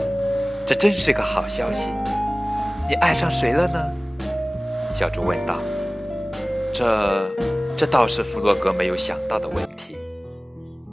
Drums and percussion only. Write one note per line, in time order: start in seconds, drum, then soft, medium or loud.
0.98 brush sweep soft
2.05 brush sweep soft
2.05 snare soft
2.05 hi-hat pedal soft
3.12 brush sweep soft
4.19 brush sweep soft
4.19 snare soft
4.19 hi-hat pedal soft
5.26 brush sweep soft
6.33 brush sweep soft
6.33 snare soft
6.33 hi-hat pedal soft
7.40 brush sweep soft
7.40 snare soft
8.48 brush sweep soft
8.48 snare soft
8.48 hi-hat pedal soft
9.56 brush sweep soft
9.56 snare soft